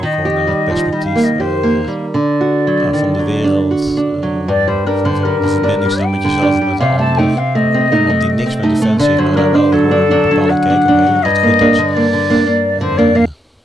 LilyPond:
<<
  \new Staff \with { instrumentName = "Flute" } { \time 3/4 \key g \minor \tempo 4 = 81 ees''4. f''16 ees''16 c''8. r16 | d''2 r4 | d''16 c''16 bes'16 c''16 bes'4 g''4 | f''16 a''16 g''16 f''16 ees''4. r8 |
d''16 c''16 bes'16 c''16 a'4 fis''4 | ees''4 d''4~ d''16 c''16 d''16 f''16 | }
  \new Staff \with { instrumentName = "Nylon-string guitar" } { \time 3/4 \key g \minor \tuplet 3/2 { ees8 g'8 g8 f8 g8 bes8 g'8 bes8 g8 } | \tuplet 3/2 { d8 fis'8 fis8 ees8 fis8 d'8 fis'8 d'8 fis8 } | g,16 g16 <g d'>16 d16 g16 d16 <g d'>16 g8 d16 <g d'>16 g16 | c16 a16 <a ees'>16 c'16 a16 c'16 <a ees'>16 a8 c'16 <a ees'>16 a16 |
d16 fis16 <fis d'>16 d'16 fis16 d'16 <fis d'>16 fis8 d'16 <fis d'>16 fis16 | g,16 bes16 <bes d'>16 d16 bes16 d16 <bes d'>16 bes8 d16 <bes d'>16 bes16 | }
>>